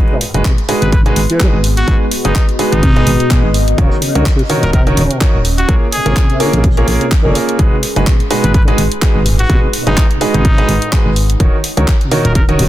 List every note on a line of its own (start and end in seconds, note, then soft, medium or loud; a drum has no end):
0.00 0.13 G#3 medium
0.00 3.78 B3 medium
0.00 0.13 D#4 medium
0.00 0.13 F#4 medium
0.00 0.13 G#4 medium
0.00 0.13 B4 medium
0.10 5.69 F#4 medium
0.21 open hi-hat loud
0.29 4.55 G#4 medium
0.34 0.42 F#1 medium
0.34 0.47 G#3 medium
0.34 0.47 D#4 medium
0.34 0.47 F#4 medium
0.34 0.47 G#4 medium
0.34 0.47 B4 medium
0.34 closed hi-hat medium
0.45 kick loud
0.45 clap loud
0.45 closed hi-hat medium
0.58 closed hi-hat soft
0.69 0.91 G#3 medium
0.69 0.91 D#4 medium
0.69 0.91 F#4 medium
0.69 0.91 G#4 medium
0.69 0.91 B4 medium
0.69 open hi-hat medium
0.82 1.12 G#1 medium
0.82 0.89 B4 medium
0.82 closed hi-hat medium
0.92 1.01 B4 medium
0.92 kick loud
0.92 closed hi-hat medium
1.06 1.19 G#3 medium
1.06 1.19 D#4 medium
1.06 1.19 F#4 medium
1.06 1.19 G#4 medium
1.06 1.19 B4 loud
1.06 closed hi-hat soft
1.16 1.26 G#1 medium
1.16 6.45 D#5 medium
1.16 open hi-hat loud
1.30 closed hi-hat soft
1.40 1.55 G#3 medium
1.40 1.55 D#4 medium
1.40 1.55 F#4 medium
1.40 1.55 G#4 medium
1.40 1.55 B4 medium
1.40 kick loud
1.40 clap loud
1.40 closed hi-hat medium
1.53 1.84 G#1 medium
1.64 open hi-hat medium
1.77 1.98 F#4 medium
1.77 closed hi-hat medium
1.88 1.98 G#1 medium
1.88 2.03 G#3 medium
1.88 2.03 D#4 medium
1.88 2.03 F#4 medium
1.88 2.03 G#4 medium
1.88 2.03 B4 medium
1.88 kick loud
1.88 closed hi-hat medium
2.11 open hi-hat loud
2.25 2.33 F#1 medium
2.25 2.38 G#3 medium
2.25 2.38 D#4 medium
2.25 2.46 D#4 medium
2.25 2.38 F#4 medium
2.25 2.38 G#4 medium
2.25 2.38 B4 medium
2.25 closed hi-hat soft
2.35 kick loud
2.35 clap loud
2.35 closed hi-hat medium
2.49 closed hi-hat soft
2.59 2.82 G#3 medium
2.59 2.82 D#4 medium
2.59 2.82 F#4 medium
2.59 2.82 G#4 medium
2.59 2.82 B4 loud
2.59 open hi-hat medium
2.72 3.03 G#1 loud
2.72 3.39 D#4 medium
2.72 closed hi-hat medium
2.83 kick loud
2.83 closed hi-hat medium
2.96 3.09 G#3 medium
2.96 3.09 D#4 medium
2.96 3.09 F#4 medium
2.96 3.09 G#4 medium
2.96 3.09 B4 loud
2.96 closed hi-hat soft
3.07 3.17 G#1 medium
3.07 open hi-hat loud
3.20 closed hi-hat medium
3.30 3.46 G#3 medium
3.30 3.46 D#4 medium
3.30 3.46 F#4 medium
3.30 3.46 G#4 medium
3.30 3.46 B4 medium
3.30 kick loud
3.30 clap loud
3.30 closed hi-hat medium
3.44 3.74 G#1 medium
3.54 open hi-hat medium
3.68 closed hi-hat medium
3.78 3.88 D#1 loud
3.78 3.93 D#3 medium
3.78 8.53 C#4 medium
3.78 3.93 D#4 medium
3.78 3.93 F#4 medium
3.78 3.93 A#4 medium
3.78 3.93 C#5 medium
3.78 kick loud
3.78 closed hi-hat medium
4.02 open hi-hat loud
4.15 4.23 C#2 medium
4.15 4.28 D#3 medium
4.15 4.28 D#4 medium
4.15 4.28 F#4 medium
4.15 4.28 A#4 medium
4.15 4.28 C#5 medium
4.15 closed hi-hat soft
4.26 7.59 A#4 medium
4.26 kick loud
4.26 clap loud
4.26 closed hi-hat medium
4.39 closed hi-hat soft
4.50 4.72 D#3 medium
4.50 4.72 D#4 medium
4.50 4.72 F#4 medium
4.50 4.72 A#4 medium
4.50 4.72 C#5 loud
4.50 open hi-hat medium
4.63 4.93 D#1 loud
4.63 4.70 A#4 medium
4.63 closed hi-hat medium
4.73 4.82 A#4 medium
4.73 kick loud
4.73 closed hi-hat medium
4.87 5.00 D#3 medium
4.87 5.00 D#4 medium
4.87 5.00 F#4 medium
4.87 5.00 A#4 medium
4.87 5.00 C#5 loud
4.87 closed hi-hat soft
4.97 5.07 D#1 medium
4.97 open hi-hat loud
5.11 closed hi-hat soft
5.21 5.36 D#3 medium
5.21 5.36 D#4 medium
5.21 5.36 F#4 medium
5.21 5.36 A#4 medium
5.21 5.36 C#5 loud
5.21 kick loud
5.21 clap loud
5.21 closed hi-hat medium
5.34 5.65 D#1 medium
5.45 open hi-hat medium
5.58 5.74 F#4 medium
5.58 closed hi-hat soft
5.69 5.79 A#1 loud
5.69 5.84 A#3 medium
5.69 5.84 F4 medium
5.69 5.84 G#4 medium
5.69 5.84 A#4 medium
5.69 5.84 C#5 medium
5.69 kick loud
5.69 closed hi-hat medium
5.82 12.17 G#4 medium
5.92 6.40 G#4 medium
5.92 open hi-hat loud
6.06 6.14 G#1 medium
6.06 6.19 A#3 medium
6.06 6.19 F4 medium
6.06 6.19 G#4 medium
6.06 6.19 A#4 medium
6.06 6.19 C#5 medium
6.06 closed hi-hat soft
6.16 kick loud
6.16 clap loud
6.16 closed hi-hat medium
6.30 closed hi-hat soft
6.40 6.63 A#3 medium
6.40 6.63 F4 medium
6.40 6.63 G#4 medium
6.40 6.63 A#4 medium
6.40 6.63 C#5 loud
6.40 open hi-hat medium
6.53 6.84 A#1 loud
6.53 closed hi-hat soft
6.64 kick loud
6.64 closed hi-hat medium
6.77 6.86 A#3 medium
6.77 6.86 F4 medium
6.77 6.86 G#4 medium
6.77 6.86 A#4 medium
6.77 6.86 C#5 loud
6.77 closed hi-hat soft
6.88 6.98 A#1 medium
6.88 7.03 A#3 medium
6.88 7.03 F4 medium
6.88 7.03 G#4 medium
6.88 7.03 A#4 medium
6.88 7.03 C#5 medium
6.88 open hi-hat loud
7.01 closed hi-hat soft
7.11 kick loud
7.11 clap loud
7.11 closed hi-hat medium
7.25 7.33 F1 medium
7.25 7.57 A#3 medium
7.25 7.57 F4 medium
7.25 7.57 G#4 medium
7.25 7.57 A#4 medium
7.25 7.57 C#5 medium
7.35 open hi-hat medium
7.49 closed hi-hat soft
7.59 7.69 G#1 loud
7.59 7.74 G#3 medium
7.59 12.68 D#4 medium
7.59 7.74 D#4 medium
7.59 7.74 F#4 medium
7.59 7.74 G#4 medium
7.59 7.74 B4 medium
7.59 kick loud
7.59 closed hi-hat medium
7.83 open hi-hat loud
7.92 11.40 B4 medium
7.96 8.04 F#1 medium
7.96 8.09 G#3 medium
7.96 8.09 D#4 medium
7.96 8.09 F#4 medium
7.96 8.09 G#4 medium
7.96 8.09 B4 medium
7.96 closed hi-hat soft
8.07 kick loud
8.07 clap loud
8.07 closed hi-hat medium
8.20 closed hi-hat soft
8.31 8.53 G#3 medium
8.31 8.53 D#4 medium
8.31 8.53 F#4 medium
8.31 8.53 G#4 medium
8.31 8.53 B4 medium
8.31 open hi-hat medium
8.44 8.74 G#1 loud
8.44 8.51 B4 medium
8.44 closed hi-hat medium
8.50 12.68 F#5 medium
8.54 8.63 B4 medium
8.54 kick loud
8.54 closed hi-hat medium
8.68 8.81 G#3 medium
8.68 8.81 D#4 medium
8.68 8.81 F#4 medium
8.68 8.81 G#4 medium
8.68 8.81 B4 loud
8.68 closed hi-hat soft
8.78 8.88 G#1 medium
8.78 open hi-hat loud
8.92 closed hi-hat soft
9.02 9.17 G#3 medium
9.02 9.17 D#4 medium
9.02 9.17 F#4 medium
9.02 9.17 G#4 medium
9.02 9.17 B4 loud
9.02 kick loud
9.02 clap loud
9.02 closed hi-hat medium
9.15 9.46 G#1 medium
9.26 open hi-hat medium
9.39 9.60 F#4 medium
9.39 closed hi-hat soft
9.50 9.60 G#1 loud
9.50 9.65 G#3 medium
9.50 9.65 D#4 medium
9.50 9.65 F#4 medium
9.50 9.65 G#4 medium
9.50 9.65 B4 medium
9.50 kick loud
9.50 closed hi-hat medium
9.73 open hi-hat loud
9.87 9.95 F#1 medium
9.87 10.00 G#3 medium
9.87 10.07 D#4 medium
9.87 10.00 D#4 medium
9.87 10.00 F#4 medium
9.87 10.00 G#4 medium
9.87 10.00 B4 medium
9.87 closed hi-hat medium
9.97 kick loud
9.97 clap loud
9.97 closed hi-hat medium
10.11 closed hi-hat soft
10.21 10.44 G#3 medium
10.21 10.44 D#4 medium
10.21 10.44 F#4 medium
10.21 10.44 G#4 medium
10.21 10.44 B4 loud
10.21 open hi-hat medium
10.34 10.65 G#1 loud
10.34 11.00 D#4 medium
10.34 closed hi-hat medium
10.45 kick loud
10.45 closed hi-hat medium
10.58 10.71 G#3 medium
10.58 10.71 D#4 medium
10.58 10.71 F#4 medium
10.58 10.71 G#4 medium
10.58 10.71 B4 loud
10.58 closed hi-hat soft
10.69 10.79 G#1 medium
10.69 open hi-hat loud
10.82 closed hi-hat soft
10.92 11.08 G#3 medium
10.92 11.08 D#4 medium
10.92 11.08 F#4 medium
10.92 11.08 G#4 medium
10.92 11.08 B4 loud
10.92 kick loud
10.92 clap loud
10.92 closed hi-hat medium
11.06 11.36 G#1 medium
11.16 open hi-hat medium
11.30 closed hi-hat medium
11.40 11.50 D#1 loud
11.40 11.55 D#3 medium
11.40 11.55 D#4 medium
11.40 11.55 F#4 medium
11.40 11.55 A#4 medium
11.40 11.55 C#5 medium
11.40 kick loud
11.40 closed hi-hat medium
11.64 open hi-hat loud
11.74 11.85 C#2 medium
11.74 11.90 D#3 medium
11.74 11.90 D#4 medium
11.74 11.90 F#4 medium
11.74 12.68 A#4 medium
11.74 11.90 A#4 medium
11.74 11.90 C#5 medium
11.74 closed hi-hat medium
11.88 kick loud
11.88 clap loud
11.88 closed hi-hat medium
12.01 closed hi-hat soft
12.11 12.34 D#3 medium
12.11 12.34 D#4 medium
12.11 12.34 F#4 medium
12.11 12.34 A#4 medium
12.11 12.34 C#5 loud
12.11 open hi-hat medium
12.25 12.55 D#1 loud
12.25 12.32 A#4 medium
12.25 closed hi-hat medium
12.35 12.44 A#4 medium
12.35 kick loud
12.35 closed hi-hat medium
12.49 12.62 D#3 medium
12.49 12.62 D#4 medium
12.49 12.62 F#4 medium
12.49 12.62 A#4 medium
12.49 12.62 C#5 loud
12.49 closed hi-hat soft
12.59 12.68 D#1 medium
12.59 open hi-hat loud